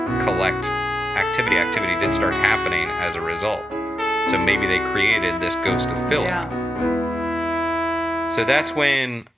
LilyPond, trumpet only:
\new Staff \with { instrumentName = "Trumpet" } { \time 4/4 \key e \major \tempo 4 = 107 fis'4 gis'4 a'8 b'8 e'4 | fis'4 gis'8 gis'4 r8 a'8.~ a'32 gis'32 | fis'8.~ fis'32 fis'32 e'8 e'8 dis'4. r8 | e'1 | }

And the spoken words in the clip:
collect activity. Activity did start happening as a result. So maybe they created this ghost of Philip. Yeah. So that's when